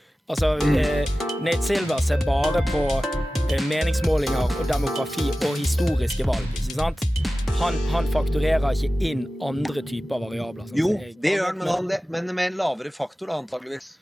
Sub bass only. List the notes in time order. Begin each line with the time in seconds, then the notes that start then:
0.38 G1
0.61 G1
1.06 G1
1.98 D2
2.44 D1
2.90 D1
3.12 D1
3.49 D2
3.81 C2
4.04 G1
4.27 G1
4.73 G1
5.64 D2
6.10 D1
6.56 D1
6.79 D1
7.16 D2
7.25 F1
7.48 G1